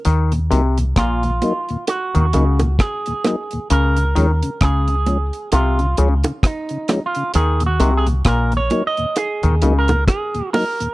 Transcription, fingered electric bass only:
X:1
M:4/4
L:1/16
Q:"Swing 16ths" 1/4=66
K:Ebdor
V:1 name="Fingered electric bass" clef=bass
E,,2 C,,2 B,,,2 z3 E,, D,,2 z4 | D,,2 E,, z D,,3 z C,,2 D,, z4 z | E,,2 C,,2 B,,,2 z3 E,, D,,2 z4 |]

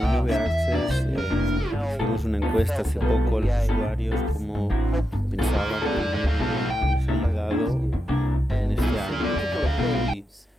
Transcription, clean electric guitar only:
X:1
M:4/4
L:1/8
Q:"Swing" 1/4=142
K:Gmix
V:1 name="Clean electric guitar"
z [C,_B,DE] z [C,B,DE] z2 [C,B,DE] z | z [G,B,FA] z [G,B,FA] z2 [G,B,FA] z | z [G,B,FA] z [G,B,FA] z2 [D,^F,CE] z | z [G,B,FA] z [G,B,FA] z2 [G,B,FA] z |
z [C,_B,DE] z [C,B,DE] z2 [C,B,DE] z | z [G,B,FA] z [G,B,FA] z2 [G,B,FA] z |]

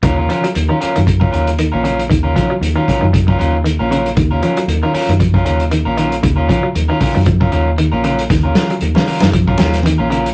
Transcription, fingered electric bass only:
X:1
M:4/4
L:1/16
Q:"Swing 16ths" 1/4=116
K:Ebm
V:1 name="Fingered electric bass" clef=bass
E,,2 z2 E,, z2 G,,3 E,,3 B,,,3 | E,,2 z2 E,, z2 G,,3 E,,3 B,,,3 | E,,2 z2 E,, z2 G,,3 E,,3 B,,,3 | E,,2 z2 E,, z2 G,,3 E,,3 B,,,3 |
E,,2 z2 E,, z2 G,,3 E,,3 B,,,3 |]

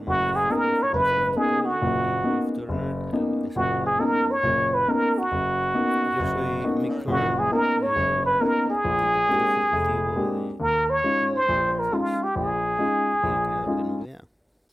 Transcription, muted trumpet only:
X:1
M:4/4
L:1/8
Q:"Swing" 1/4=136
K:B
V:1 name="Muted trumpet"
F G A c B2 G F- | F3 z4 z | F G A c2 B A F- | F6- F z |
F G A c2 B A G- | G6- G z | [K:Cphr] B d2 c2 B F G | A6- A z |]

